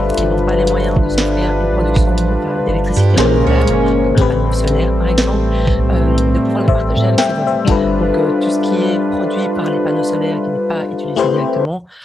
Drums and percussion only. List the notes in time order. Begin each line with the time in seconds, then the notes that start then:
0.18 closed hi-hat
0.67 closed hi-hat
0.96 kick
1.18 snare, closed hi-hat
1.96 kick
2.18 closed hi-hat
3.18 snare, closed hi-hat
3.68 closed hi-hat
4.18 kick, closed hi-hat
4.67 closed hi-hat
5.18 snare, closed hi-hat
5.67 kick
6.18 closed hi-hat
6.68 kick
7.18 snare, closed hi-hat
7.68 kick, closed hi-hat